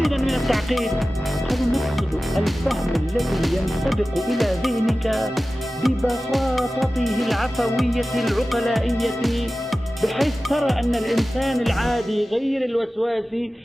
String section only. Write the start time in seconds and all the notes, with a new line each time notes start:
Already playing: E3 B3 G4 E5
3.92 C3 C4 E5
11.66 E3 B3 G4 E5